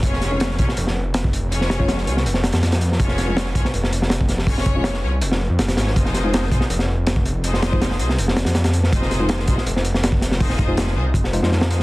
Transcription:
<<
  \new Staff \with { instrumentName = "String section" } { \time 4/4 \key f \minor \tempo 4 = 162 <des' f' aes' des''>4. <des' f' aes' des''>8 r2 | <des' f' aes' des''>4. <des' f' aes' des''>8 r2 | <des' f' aes' des''>4. <des' f' aes' des''>8 r2 | <des' f' aes' des''>4. <des' f' aes' des''>8 r4. <des' f' aes' des''>8 |
<ees' f' aes' c''>4. <ees' f' aes' c''>8 r2 | <ees' f' aes' c''>4. <ees' f' aes' c''>8 r2 | <ees' f' aes' c''>4. <ees' f' aes' c''>8 r2 | <ees' f' aes' c''>4. <ees' f' aes' c''>8 r4. <ees' f' aes' c''>8 | }
  \new Staff \with { instrumentName = "Synth stab" } { \time 4/4 \key f \minor r8. <aes des' f' des''>16 r2. | r8. <aes des' f' des''>16 r2. | r8. <aes des' f' des''>16 r2. | r8. <aes des' f' des''>16 r2. |
r8. <aes ees' f' c''>16 r2. | r8. <aes ees' f' c''>16 r2. | r8. <aes ees' f' c''>16 r2. | r8. <aes ees' f' c''>16 r4. <aes ees' f' c''>16 <aes ees' f' c''>16 r4 | }
  \new Staff \with { instrumentName = "Detuned saw bass" } { \clef bass \time 4/4 \key f \minor f,,4. c,16 r16 f,,2 | f,,4. c,8 f,,8. f,4~ f,16 | f,,4. c,16 r16 f,,2 | f,,4. c,8 f,,8. f,16 f,,8 aes,,8 |
f,,4. c,16 r16 f,,2 | f,,4. c,8 f,,8. f,4~ f,16 | f,,4. c,16 r16 f,,2 | f,,4. c,8 f,,8. f,4~ f,16 | }
  \new DrumStaff \with { instrumentName = "Drums" } \drummode { \time 4/4 <hh bd>16 sn16 <hh sn>8 <hh sn>16 sn16 <hh bd>16 sn16 hh16 sn8. <hh sn>16 bd16 hh8 | hh16 sn16 <hh sn>16 bd16 <hh sn>16 sn16 hh16 sn16 hh16 sn16 <hh sn>16 <hh sn>16 <hh sn>16 <hh sn>16 hh16 sn16 | <hh bd>16 sn16 <hh sn>8 <hh sn>16 sn16 <hh bd>16 sn16 hh16 sn16 hh16 sn16 <hh sn>16 bd16 <hh sn>16 sn16 | <hho bd>16 sn16 <hh bd>8 <hh sn>16 sn8. hh16 sn8. <hh sn>16 <hh sn>16 <hh sn>16 sn16 |
<hh bd>16 sn16 <hh sn>8 <hh sn>16 sn16 <hh bd>16 sn16 hh16 sn8. <hh sn>16 bd16 hh8 | hh16 sn16 <hh sn>16 bd16 <hh sn>16 sn16 hh16 sn16 hh16 sn16 <hh sn>16 <hh sn>16 <hh sn>16 <hh sn>16 hh16 sn16 | <hh bd>16 sn16 <hh sn>8 <hh sn>16 sn16 <hh bd>16 sn16 hh16 sn16 hh16 sn16 <hh sn>16 bd16 <hh sn>16 sn16 | <hho bd>16 sn16 <hh bd>8 <hh sn>16 sn8. <hh bd>16 sn16 hh16 sn16 sn16 sn16 hh16 sn16 | }
>>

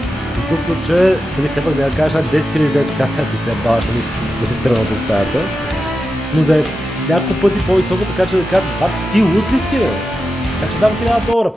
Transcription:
<<
  \new Staff \with { instrumentName = "Cello" } { \time 6/8 \key d \minor \tempo 4. = 63 g8 d'8 c'8 g8 d'8 c'8 | g8 a2 r8 | a4 bes8 c'8 d'4 | e'8 c'8 bes8 c'4 r8 |
bes4 r8 d'8 e'4 | f'8 d'8 c'8 a4 r8 | }
  \new Staff \with { instrumentName = "Distorted electric guitar" } { \clef bass \time 6/8 \key d \minor <d, a, d>8 <d, a, d>8 <d, a, d>8 <d, a, d>8 <d, a, d>8 <d, a, d>8 | <a, e a>8 <a, e a>8 <a, e a>8 <a, e a>8 <a, e a>8 <a, e a>8 | <d, a, d>4. <d, a, d>8 <d, a, d>8 <d, a, d>8 | <c g c'>4. <c g c'>8 <c g c'>8 <c g c'>8 |
<bes, f bes>4. <bes, f bes>8 <bes, f bes>8 <bes, f bes>8 | <f, c f>4. <f, c f>8 <f, c f>8 <f, c f>8 | }
  \new Staff \with { instrumentName = "Distorted electric guitar" } { \clef bass \time 6/8 \key d \minor <d, a, d>8 <d, a, d>8 <d, a, d>8 <d, a, d>8 <d, a, d>8 <d, a, d>8 | <a, e a>8 <a, e a>8 <a, e a>8 <a, e a>8 <a, e a>8 <a, e a>8 | <d, a, d>4. <d, a, d>8 <d, a, d>8 <d, a, d>8 | <c g c'>4. <c g c'>8 <c g c'>8 <c g c'>8 |
<bes, f bes>4. <bes, f bes>8 <bes, f bes>8 <bes, f bes>8 | <f, c f>4. <f, c f>8 <f, c f>8 <f, c f>8 | }
  \new Staff \with { instrumentName = "Distorted electric guitar" } { \clef bass \time 6/8 \key d \minor r2. | r2. | <d, a, d>4. <d, a, d>4. | <c g c'>4. <c g c'>4. |
<bes, f bes>4. <bes, f bes>4. | <f, c f>4. <f, c f>4. | }
  \new Staff \with { instrumentName = "Fingered electric bass" } { \clef bass \time 6/8 \key d \minor d,,8 d,,8 d,,8 d,,8 g,,4 | a,,8 a,,8 a,,8 a,,8 a,,8 cis,8 | d,,8 d,,8 d,,8 d,,8 d,,8 bes,,8 | c,4 c,8 c,8 c,8 g,,8 |
bes,,8 bes,,8 bes,,8 bes,,8 bes,,8 e,,8 | f,,4 f,,8 f,,8 f,,8 cis,8 | }
  \new DrumStaff \with { instrumentName = "Drums" } \drummode { \time 6/8 <hh bd>8 <hh bd>8 hh8 <hh sn>8 hh8 hh8 | <hh bd>8 hh8 hh8 <hh sn>8 hh8 hh8 | <cymc bd>8 cymr8 cymr8 <cymr sn>8 cymr8 cymr8 | <bd cymr>8 cymr8 cymr8 <cymr sn>8 cymr8 cymr8 |
<bd cymr>8 cymr8 cymr8 <cymr sn>8 cymr8 cymr8 | <bd cymr>8 cymr8 cymr8 <bd sn>16 tommh8 toml16 bd16 bd16 | }
>>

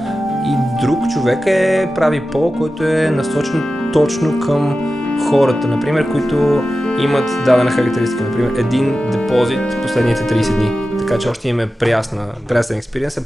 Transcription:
<<
  \new Staff \with { instrumentName = "Flute" } { \time 3/4 \key g \minor \tempo 4 = 65 g''2 r4 | g'2 d'4 | f'4 a'8. r16 f'8 g'8~ | g'16 a'8 bes'16 c''4 g'8 g'8 | }
  \new Staff \with { instrumentName = "Viola" } { \time 3/4 \key g \minor r2. | c'4 bes8 d'4. | c'2. | ees'2. | }
  \new Staff \with { instrumentName = "Harp" } { \time 3/4 \key g \minor g,16 d16 bes16 d'16 bes16 d'16 d16 d''16 bes16 d'16 bes16 d'16 | g,16 d16 f16 bes16 f16 bes16 d16 bes16 f16 bes16 f16 bes16 | a,16 f16 a16 c'16 a16 c'16 f16 c'16 a16 c'16 a16 c'16 | g,16 ees16 g16 ees''16 g16 c'16 c16 ees'16 g16 ees'16 g16 ees'16 | }
>>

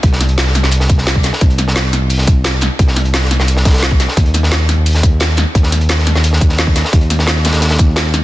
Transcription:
<<
  \new Staff \with { instrumentName = "Analog synth bass" } { \clef bass \time 4/4 \key ees \major \tempo 4 = 174 c,4.~ c,16 c,2 r16 | c,4.~ c,16 c,2 r16 | c,4.~ c,16 c,2 r16 | ees,4.~ ees,16 ees,2 r16 |
ees,4.~ ees,16 ees,2 r16 | ees,4.~ ees,16 ees,2 r16 | }
  \new DrumStaff \with { instrumentName = "Drums" } \drummode { \time 4/4 <hh bd>16 sn16 <hh sn>16 hh16 <hh sn>16 sn16 <hh sn>16 sn16 hh16 sn16 <hh bd>16 sn16 <hh sn>16 bd16 <hh sn>16 sn16 | <hh bd>16 hh16 <hh sn>16 sn16 <hh sn>8 <hh sn>8 <hh hho>16 sn16 <hh bd>8 <hh sn>8 <hh sn>8 | <hh bd>16 sn16 <hh sn>16 hh16 <hh sn>16 sn16 <hh sn>16 sn16 hh16 sn16 <hh bd sn>32 <hh sn>32 <hh sn>32 <hh sn>32 <hh sn>16 bd16 <hh sn>16 sn16 | <hh bd>16 hh16 <hh sn>16 sn16 <hh sn>8 <hh sn>8 <hh hho>16 sn16 <hh bd>8 <hh sn>8 <hh sn>8 |
<hh bd>16 sn16 <hh sn>16 hh16 <hh sn>16 sn16 <hh sn>16 sn16 hh16 sn16 <hh bd>16 sn16 <hh sn>16 bd16 <hh sn>16 sn16 | <hh bd>16 hh16 <hh sn>16 sn16 <hh sn>8 <hh sn>16 <hh sn>16 <hh sn>16 <hh sn>16 <hh bd>8 <hh sn>8 <hh sn>8 | }
>>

